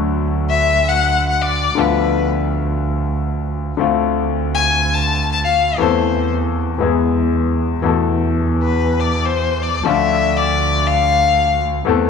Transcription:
Already playing: double bass D2, grand piano D2 D3 F#3 A3 F#4
0.50 violin E5
0.88 violin F#5
1.29 violin F#5
1.42 violin D5
1.76 double bass D2, grand piano D2 D3 F3 B3 F4
1.80 violin B4
3.77 double bass D2, grand piano D2 D3 A3 C4 F4
4.55 violin G#5
4.94 violin A5
5.32 violin A5
5.44 violin F5
5.78 double bass E2, grand piano E2 E3 A3 C4 A4, violin C5
6.80 double bass E2, grand piano E2 E3 G#3 B3 G#4
7.82 double bass E2, grand piano E2 B2 E3 A3 A4
8.62 violin B4
9.00 violin D5
9.25 violin C5
9.62 violin D5
9.83 grand piano D2 D3 F3 A3 D4 F4, double bass D2, violin E5
10.36 violin D5
10.87 violin F5
11.85 double bass E2, grand piano E2 E3 A3 C4 A4

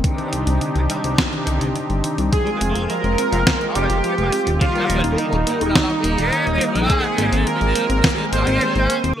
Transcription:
0.04 analog synth pad C3 C4 D4 D#4 G4, synth arpeggio sound D3, kick, closed hi-hat
0.18 synth arpeggio sound D#3, closed hi-hat
0.33 analog synth bass C2, synth arpeggio sound G3, closed hi-hat
0.47 analog synth bass C2, synth arpeggio sound C4, closed hi-hat
0.61 synth arpeggio sound D3, closed hi-hat
0.75 analog synth bass C2, synth arpeggio sound D#3, closed hi-hat
0.90 synth arpeggio sound G3, closed hi-hat
1.04 analog synth bass C2, synth arpeggio sound C4, closed hi-hat
1.18 synth arpeggio sound D3, kick, snare, closed hi-hat
1.33 synth arpeggio sound D#3, closed hi-hat
1.47 analog synth bass C2, synth arpeggio sound D3, closed hi-hat
1.61 analog synth bass C2, synth arpeggio sound D3, closed hi-hat
1.76 synth arpeggio sound D4, closed hi-hat
1.90 analog synth bass G1, synth arpeggio sound D3, closed hi-hat
2.04 synth arpeggio sound D#3, closed hi-hat
2.18 analog synth bass C2, synth arpeggio sound G3, closed hi-hat
2.33 synth arpeggio sound F3, analog synth pad G#3 F4, supersaw synth G#4, kick, closed hi-hat
2.47 synth arpeggio sound G#3, closed hi-hat
2.61 analog synth bass F1, synth arpeggio sound C4, closed hi-hat
2.75 analog synth bass F1, synth arpeggio sound F4, closed hi-hat
2.90 synth arpeggio sound F3, supersaw synth A#4, closed hi-hat
3.04 analog synth bass F1, synth arpeggio sound G#3, closed hi-hat
3.18 synth arpeggio sound C4, closed hi-hat
3.33 analog synth bass F1, synth arpeggio sound F4, closed hi-hat
3.47 synth arpeggio sound F3, kick, snare, closed hi-hat
3.61 synth arpeggio sound G#3, closed hi-hat
3.75 analog synth bass F1, synth arpeggio sound C4, supersaw synth G4, closed hi-hat
3.90 analog synth bass F1, synth arpeggio sound F4, closed hi-hat
4.04 synth arpeggio sound F3, closed hi-hat
4.18 analog synth bass F1, synth arpeggio sound G#3, closed hi-hat
4.32 synth arpeggio sound C4, closed hi-hat
4.47 analog synth bass D#1, synth arpeggio sound F4, closed hi-hat
4.61 synth arpeggio sound D#3, analog synth pad G3 A#3 D#4, supersaw synth F4, kick, closed hi-hat
4.75 synth arpeggio sound G3, closed hi-hat
4.90 analog synth bass D#1, synth arpeggio sound A#3, closed hi-hat
5.04 analog synth bass D#1, synth arpeggio sound D#4, closed hi-hat
5.18 synth arpeggio sound D#3, supersaw synth D#4, closed hi-hat
5.32 analog synth bass D#1, synth arpeggio sound G3, closed hi-hat
5.47 synth arpeggio sound A#3, closed hi-hat
5.61 analog synth bass D#1, synth arpeggio sound D#4, closed hi-hat
5.75 synth arpeggio sound D#3, kick, snare, closed hi-hat
5.90 synth arpeggio sound G3, closed hi-hat
6.04 analog synth bass D#1, synth arpeggio sound A#3, closed hi-hat
6.18 analog synth bass D#1, synth arpeggio sound D#4, closed hi-hat
6.32 synth arpeggio sound D#3, closed hi-hat
6.47 analog synth bass D#1, synth arpeggio sound G3, closed hi-hat
6.61 synth arpeggio sound A#3, closed hi-hat
6.75 analog synth bass A#1, synth arpeggio sound D#4, closed hi-hat
6.90 synth arpeggio sound D#3, analog synth pad G#3 C4, supersaw synth G#4, kick, closed hi-hat
7.04 synth arpeggio sound G#3, closed hi-hat
7.18 analog synth bass G#1, synth arpeggio sound A#3, closed hi-hat
7.32 analog synth bass G#1, synth arpeggio sound C4, closed hi-hat
7.47 synth arpeggio sound D#3, supersaw synth A#4, closed hi-hat
7.61 analog synth bass G#1, synth arpeggio sound G#3, closed hi-hat
7.75 synth arpeggio sound A#3, closed hi-hat
7.90 analog synth bass G#1, synth arpeggio sound C4, closed hi-hat
8.04 synth arpeggio sound D#3, kick, snare, closed hi-hat
8.18 synth arpeggio sound G#3, closed hi-hat
8.32 analog synth bass G#1, synth arpeggio sound A#3, supersaw synth C5, closed hi-hat
8.47 analog synth bass G#1, synth arpeggio sound C4, closed hi-hat
8.61 synth arpeggio sound D#3, closed hi-hat
8.75 analog synth bass G#1, synth arpeggio sound G#3, closed hi-hat
8.90 synth arpeggio sound A#3, closed hi-hat
9.04 analog synth bass D#1, synth arpeggio sound C4, closed hi-hat

